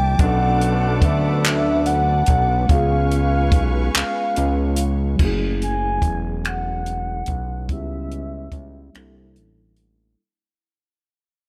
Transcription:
0.00 0.16 C2 medium
0.00 0.14 G3 medium
0.00 0.15 A#3 medium
0.00 0.17 A#3 medium
0.00 0.16 D4 medium
0.00 0.17 E4 medium
0.00 0.18 A4 medium
0.00 0.15 E5 medium
0.00 0.22 G5 loud
0.00 2.65 A5 medium
0.00 2.65 D6 medium
0.16 2.23 B2 medium
0.16 2.24 D3 medium
0.16 2.63 F#3 medium
0.16 2.23 A3 medium
0.16 2.65 B3 soft
0.16 2.24 D4 medium
0.16 kick loud
0.16 closed hi-hat medium
0.20 1.04 B1 loud
0.20 2.66 C#4 medium
0.20 2.67 D4 medium
0.20 2.67 B4 medium
0.20 2.67 F#5 medium
0.20 1.07 F#5 loud
0.25 2.68 A4 medium
0.61 closed hi-hat medium
1.02 2.23 D2 loud
1.02 1.88 E5 loud
1.02 kick loud
1.02 closed hi-hat medium
1.45 clap loud
1.45 closed hi-hat medium
1.86 2.72 F#5 loud
1.86 closed hi-hat medium
2.26 2.66 B1 loud
2.26 kick medium
2.26 closed hi-hat medium
2.66 5.13 G#3 medium
2.66 5.15 B3 medium
2.66 5.16 B4 medium
2.66 5.16 F5 medium
2.66 5.16 G#5 medium
2.66 5.16 C#6 medium
2.66 kick loud
2.66 closed hi-hat medium
2.70 3.54 C#2 loud
2.70 5.16 C#4 medium
2.70 5.17 F4 medium
2.70 3.95 F5 loud
2.75 5.18 G#4 medium
3.11 closed hi-hat soft
3.52 3.90 B1 loud
3.52 kick loud
3.52 closed hi-hat medium
3.95 4.04 C#2 soft
3.95 4.85 F5 medium
3.95 clap loud
3.95 closed hi-hat medium
4.36 5.16 C#2 medium
4.36 closed hi-hat soft
4.76 closed hi-hat medium
5.16 7.63 F#3 medium
5.16 7.64 A3 medium
5.16 kick loud
5.16 crash medium
5.20 5.99 F#1 medium
5.20 7.66 C#4 medium
5.20 7.67 E4 medium
5.25 7.68 G#4 medium
5.62 6.41 G#5 loud
5.62 closed hi-hat soft
6.02 7.24 E1 loud
6.02 kick medium
6.02 closed hi-hat medium
6.44 7.66 F#5 medium
6.44 finger snap medium
6.44 closed hi-hat medium
6.86 closed hi-hat soft
7.26 7.71 B1 medium
7.26 kick medium
7.26 closed hi-hat medium
7.68 8.49 C#2 loud
7.68 8.92 G3 soft
7.68 8.94 B3 soft
7.68 8.94 C#4 medium
7.68 8.95 E4 soft
7.68 9.33 E5 medium
7.68 kick medium
7.68 closed hi-hat medium
7.72 8.96 G4 soft
8.11 closed hi-hat soft
8.52 8.90 C#2 medium
8.52 kick medium
8.52 closed hi-hat medium
8.93 9.39 C2 medium
8.93 10.18 G3 medium
8.93 10.19 A#3 medium
8.93 10.20 D4 medium
8.93 10.20 E4 medium
8.93 finger snap medium
8.93 closed hi-hat medium
8.97 10.21 A4 medium
9.36 10.16 A1 medium
9.36 closed hi-hat soft
9.76 closed hi-hat medium

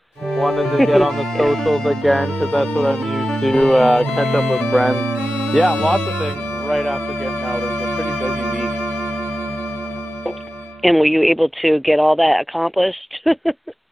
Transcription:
0.19 0.66 D3 medium
0.19 0.66 G4 medium
0.19 1.12 D5 medium
0.19 2.01 A5 medium
0.65 1.10 C3 medium
0.65 0.88 F4 medium
0.88 1.14 E4 medium
1.10 1.60 A#2 medium
1.10 1.35 F4 medium
1.10 2.05 F5 medium
1.35 1.60 E4 medium
1.59 2.04 A2 medium
1.59 1.82 D4 medium
1.82 2.05 C4 medium
2.05 2.52 G2 medium
2.05 2.30 D4 medium
2.05 3.03 A#4 medium
2.05 3.04 A#5 medium
2.29 2.53 E4 medium
2.53 3.01 A2 medium
2.53 2.79 D4 medium
2.78 3.04 C4 medium
3.02 3.55 A2 medium
3.02 3.28 E4 medium
3.02 4.05 A4 medium
3.02 3.53 A5 medium
3.28 3.36 D4 medium
3.53 4.07 D3 medium
3.53 3.61 C4 medium
3.53 4.07 A#5 medium
3.79 3.87 A#3 medium
4.05 4.60 C3 medium
4.05 4.62 A3 medium
4.05 4.62 E5 medium
4.05 4.62 C6 medium
4.60 5.19 A#2 medium
4.60 5.19 C4 medium
4.60 5.20 D5 medium
4.60 5.17 D6 medium
5.18 5.78 A2 medium
5.18 5.49 C#4 medium
5.18 6.38 C#5 medium
5.18 6.37 E6 medium
5.47 5.79 D4 medium
5.77 6.38 G2 medium
5.77 6.08 E4 medium
6.08 6.39 F4 medium
6.39 10.64 D2 medium
6.39 10.65 F4 medium
6.39 10.64 D5 medium
6.39 10.65 D6 medium

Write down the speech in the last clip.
Wanted to get on the Yeah. socials again because that's what I'm used to. Uh, catch up with friends. Yeah, lots of things right after getting out. It was a pretty busy week. And were you able to get all that accomplished?